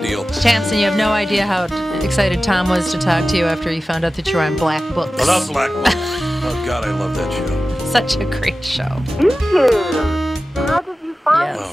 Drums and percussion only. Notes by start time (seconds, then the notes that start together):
0.08 hi-hat pedal, ride
0.28 kick, ride
0.72 hi-hat pedal, ride
0.93 ride
1.05 ride
1.36 hi-hat pedal, ride
1.57 snare, ride
1.68 ride
2.01 hi-hat pedal, ride
2.21 kick, ride
2.33 ride
2.65 hi-hat pedal, ride
2.86 snare, ride
3.18 snare
3.29 hi-hat pedal, ride
3.50 ride
3.93 hi-hat pedal, ride
4.14 ride
4.26 ride
4.58 hi-hat pedal, ride
4.78 ride
5.22 hi-hat pedal, ride
5.42 ride
5.54 ride
5.86 hi-hat pedal, ride
6.06 ride
6.18 ride
6.50 hi-hat pedal, ride
6.71 kick, ride
6.83 ride
7.15 hi-hat pedal, ride
7.35 ride
7.47 ride
7.68 snare
7.79 hi-hat pedal, ride
8.11 ride
8.32 snare
8.43 hi-hat pedal, ride
8.64 ride
8.76 mid tom
8.97 mid tom
9.08 snare, hi-hat pedal
9.29 snare
9.40 kick, crash
9.72 hi-hat pedal, ride
9.92 snare, ride
10.35 hi-hat pedal, ride
10.56 kick, ride
10.67 ride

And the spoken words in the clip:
deal. Tamsin, you have no idea how excited Tom was to talk to you after he found out that you were on Black Books. I love Black Books. Oh, God, I love that show. Such a great show. Do you? How did you find Yes.